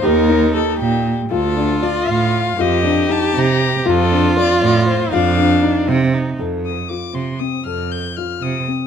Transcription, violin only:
\new Staff \with { instrumentName = "Violin" } { \time 5/8 \key f \mixolydian \tempo 4 = 118 bes'4 a'8 g'8. r16 | a'4 d''8 f''4 | ees''4 a''8 bes''4 | a'4 d''8 d''8 c''8 |
f''4. r4 | r8 ees'''8 d'''8 c'''8 ees'''8 | f'''8 g'''8 f'''8 ees'''8. r16 | }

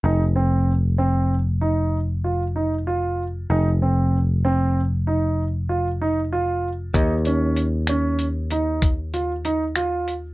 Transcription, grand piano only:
\new Staff \with { instrumentName = "Grand piano" } { \time 11/8 \key des \lydian \tempo 4 = 96 ees'8 c'4 c'4 ees'4 f'8 ees'8 f'4 | ees'8 c'4 c'4 ees'4 f'8 ees'8 f'4 | ees'8 des'4 des'4 ees'4 f'8 ees'8 f'4 | }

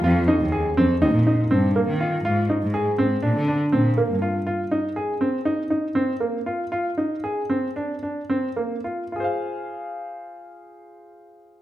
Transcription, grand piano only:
\new Staff \with { instrumentName = "Grand piano" } { \time 9/8 \key f \dorian \tempo 4. = 81 f'8 ees'8 aes'8 c'8 ees'8 ees'8 c'8 bes8 f'8 | f'8 ees'8 aes'8 c'8 d'8 d'8 c'8 bes8 f'8 | f'8 ees'8 aes'8 c'8 ees'8 ees'8 c'8 bes8 f'8 | f'8 ees'8 aes'8 c'8 d'8 d'8 c'8 bes8 f'8 |
<f' aes' c'' f''>1~ <f' aes' c'' f''>8 | }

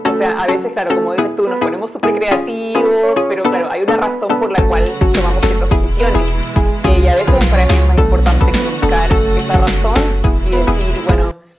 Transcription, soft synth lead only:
\new Staff \with { instrumentName = "Soft synth lead" } { \time 4/4 \key fis \minor \tempo 4 = 106 a'8 r16 fis'16 r8 a'16 r8. b'16 r8. gis'16 r16 | r8. b'16 r16 cis''16 cis''16 r16 b'16 r8 a'16 b'16 r16 b'16 r16 | a'8 r16 fis'16 r8 a'16 r8. b'16 r8. gis'16 r16 | r8. b'16 r16 cis''16 cis''16 r16 a'16 r8 b'16 b'16 r16 a'16 r16 |
a'8 r16 fis'16 r8 a'16 r8. b'16 r8. gis'16 r16 | }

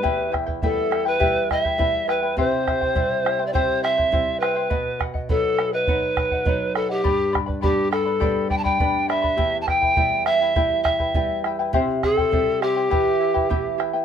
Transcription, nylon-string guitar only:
\new Staff \with { instrumentName = "Nylon-string guitar" } { \time 4/4 \key e \minor \tempo 4 = 102 e,4 <g b e'>4 <g b e'>4 <g b e'>4 | c4 <g c' e'>4 <g c' e'>4 <g c' e'>4 | b,4 <fis b dis'>4 <fis b dis'>4 <fis b dis'>4 | g,4 <g b d'>4 <g b d'>4 <g b d'>4 |
e,4 <g b e'>4 <g b e'>4 <g b e'>4 | c4 <g c' e'>4 e4 <b e' g'>4 | }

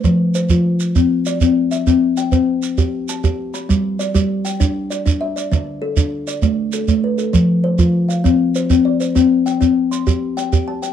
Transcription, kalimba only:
\new Staff \with { instrumentName = "Kalimba" } { \time 12/8 \key g \mixolydian \tempo 4. = 132 << { c''8 r8 c''8 f'4. r4 d''4. e''8~ | e''8 r8 g''8 c''4. r4 a''4. b''8~ | b''8 r8 d''8 g'4 g''4. d''4 e''8 d''8~ | d''8 r8 a'8 d'4 d''4. a'4 b'8 a'8~ |
a'8 r8 c''8 f'4 f''4. c''4 d''8 c''8~ | c''8 r8 g''4. c'''4. g''4 a''8 g''8 | } \\ { f4 r8 f4 r8 c'4 r8 c'4 r8 | c'4 r8 c'4 r8 g'4 r8 g'4 r8 | g4 r8 g4 r8 d'4 r8 d'4 r8 | d4 r8 d4 r8 a4 r8 a4 r8 |
f4 r8 f4 r8 c'4 r8 c'4 r8 | c'4 r8 c'4 r8 g'4 r8 g'4 r8 | } >> }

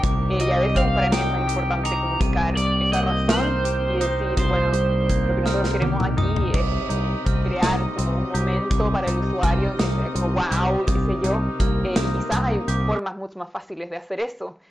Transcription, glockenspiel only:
\new Staff \with { instrumentName = "Glockenspiel" } { \time 6/8 \key c \minor \tempo 4. = 55 d'''4 f'''8 ees'''4 d'''8 | ees''''4 g'''8 f'''4 ees'''8 | ees'''4 g'''8 f'''4 ees'''8 | d'''4 f'''8 ees'''4 d'''8 |
d'''4 f'''8 ees'''4 d'''8 | ees'''4 f'''8 ees'''4 d'''8 | }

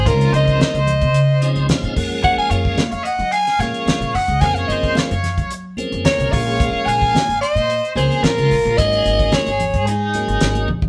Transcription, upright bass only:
\new Staff \with { instrumentName = "Upright bass" } { \clef bass \time 4/4 \key ges \lydian \tempo 4 = 110 des,8 des,8 r16 des,8 des4 des,16 r16 bes,16 ges,8~ | ges,16 r16 ges,8 r16 f,16 r16 ges8 r16 bes,16 r16 ges16 bes,16 ges,16 des,16 | ges,8 ges,8 r16 ges,8 ges4 ges,16 r16 c,16 bes,,8~ | bes,,16 r16 bes,,8 r16 aes,,16 r16 bes,8 r16 des,16 r16 bes,16 des,16 bes,,16 bes,,16 |
aes,,8 aes,,8 r16 aes,,8 aes,4 aes,,16 aes,,8 bes,,8 | }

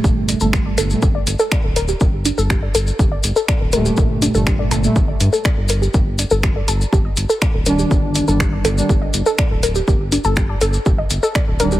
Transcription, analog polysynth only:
\new Staff \with { instrumentName = "Analog polysynth" } { \clef bass \time 4/4 \key g \minor \tempo 4 = 122 <bes, g a>8. <bes, g a>4 <bes, g a>16 r2 | r2. r8 <bes, g a>8~ | <bes, g a>8. <bes, g a>4 <bes, g a>16 r2 | r2. r8 <ees g d'>8~ |
<ees g d'>8. <ees g d'>4 <ees g d'>16 r2 | r2. r8 <ees g d'>8 | }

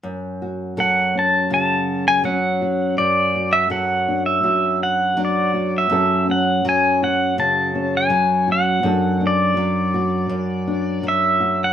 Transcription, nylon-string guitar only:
\new Staff \with { instrumentName = "Nylon-string guitar" } { \time 4/4 \key fis \minor \tempo 4 = 82 << { r8 fis'8 a'8 cis'8 fis'4 cis'8 fis'8 | r8 fis'8 a'8 d'8 fis'4 d'8 fis'8 | <fis cis' fis' a'>8 cis'4 fis'4 cis'4 fis'8 | <fis d' fis' a'>8 d'4 fis'4 d'4 fis'8 | } \\ { fis,4 fis4 cis4 fis4 | fis,4 fis4 fis,4 fis4 | fis,4 fis4 cis4 fis4 | fis,4 fis4 fis,4 fis4 | } >> }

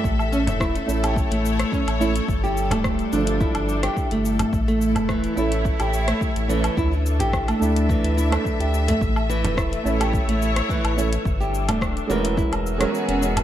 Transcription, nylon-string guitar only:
\new Staff \with { instrumentName = "Nylon-string guitar" } { \time 4/4 \key a \major \tempo 4 = 107 r8 cis'16 r16 e'16 r8 g'8 a8. cis'16 r16 e'16 r16 | r16 g'8 a8. d'16 r16 e'16 r8 g'8 a8. | r16 a8. e8 e'16 r8 g'8 a8. e8 | e'16 r8 g'8 a8. e8 e'16 r8 g'8 a16 |
r8 e8 e'16 r8 g'8 a8. e8 e'16 r16 | r16 g'8 a8. e8 e'16 r8 fis16 r16 cis'16 gis16 r16 | }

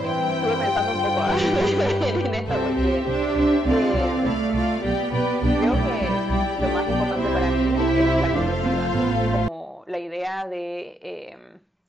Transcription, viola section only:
\new Staff \with { instrumentName = "Viola section" } { \time 4/4 \key c \major \tempo 4 = 102 <e c'>4 c8 d8 e8 f8 g8. a16 | <g' c''>8 <g' c''>8 <g' c''>8 <g' c''>8 <a' d''>8 <a' d''>8 <a' d''>8 <a' d''>8 | <g' d''>8 <g' d''>8 <g' d''>8 <g' d''>8 <g' d''>8 <g' d''>8 <g' d''>8 <g' d''>8 | <g' c''>4 <g' c''>4 <a' c''>2 | }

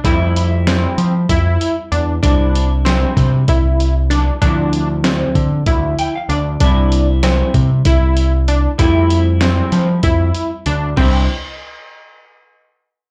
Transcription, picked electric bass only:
\new Staff \with { instrumentName = "Picked electric bass" } { \clef bass \time 7/8 \key c \major \tempo 4 = 96 f,4. f8 f,8 r8 e,8 | c,4. c8 c,4. | d,4. d8 d,8 r8 d,8 | c,4. c8 c,4. |
f,4. f8 f,8 r8 d,8 | c,8 r2. | }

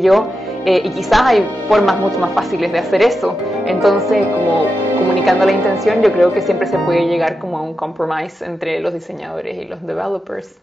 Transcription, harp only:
\new Staff \with { instrumentName = "Harp" } { \time 3/4 \key c \minor \tempo 4 = 108 << { bes16 c'4 c'4.~ c'16 | bes16 c'4 c'4.~ c'16 | aes16 bes4 bes16 aes4 bes8 | aes16 bes4 bes16 aes4 bes8~ |
bes2. | } \\ { r2. | r2. | r2. | r2. |
ees8 r2 r8 | } >> }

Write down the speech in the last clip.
yo. Eh, y quizás hay formas mucho más fáciles de hacer eso. Entonces, como comunicando la intención, yo creo que siempre se puede llegar como a un compromise entre los diseñadores y los developers.